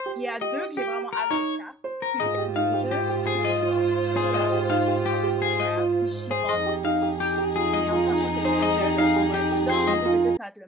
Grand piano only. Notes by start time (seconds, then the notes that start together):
0.06 G4
0.42 G4
0.77 G4
1.30 D#4
1.84 C5
2.20 G#4
2.38 G4
2.56 D#4
2.74 G4
3.09 G4
3.63 F4
4.16 C5
4.34 G#4
4.52 G4
4.70 D#4
4.87 G4
5.23 G4
5.77 F4
6.30 C5
6.48 G#4
6.66 G4
6.84 D#4
7.02 G4
7.38 G4
7.56 F4
7.92 F4
8.45 C5
8.62 G#4
8.80 G4
8.98 D#4
9.16 G4
9.52 G4
9.70 F4
10.06 F4